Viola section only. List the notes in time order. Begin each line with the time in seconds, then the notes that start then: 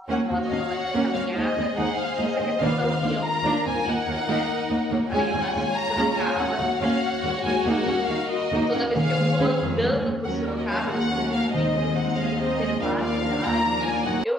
0.09 A#3 C#4
0.30 A#3 C4
0.51 A#3 C#4
0.94 A#3 C#4
1.14 A#3 C4
1.35 G#3 D#4
1.56 G#3 C4
1.75 G#3 D#4
2.18 G#3 D#4
2.40 G#3 C4
2.60 A#3 D4
2.83 A#3 C4
3.04 A#3 D4
3.44 A#3 D4
3.65 A#3 C4
3.88 A#3 D#4
4.08 A#3
4.27 A#3 D#4
4.70 A#3 D#4
4.92 A#3
5.13 G#3 C#4
5.34 G#3 C4
5.57 G#3 C#4
5.98 G#3 C#4
6.19 G#3 C4
6.40 A#3 C#4
6.61 A#3
6.82 A#3 C#4
7.24 A#3 C#4
7.45 A#3
7.67 A#3 D#4
7.88 A#3 C#4
8.10 A#3 D#4
8.52 A#3 D#4
8.75 A#3 C#4
8.96 G#3 C#4
9.19 G#3
9.39 G#3 C#4
9.83 G#3 C#4
10.05 G#3
10.27 F#3 C#4
10.48 A#3
10.69 F#3 C#4
10.90 A#3
11.12 F#3 C#4
11.33 A#3
11.54 C4 D#4
11.75 G#3 C4
11.96 C4 D#4
12.16 G#3 C4
12.38 C4 D#4
12.61 G#3 C4
12.80 F3 D4
13.02 A#3 F4
13.23 F3 D4
13.44 A#3 F4
13.66 F3 D4
13.86 A#3 F4
14.06 F#3 D#4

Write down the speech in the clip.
em relação a essa caminhada, essa questão da união mesmo, né? Como eu falei, eu nasci em Sorocaba e, e toda vez que eu estou andando por Sorocaba, eu estou num momento que eu consigo observar a cidade, eu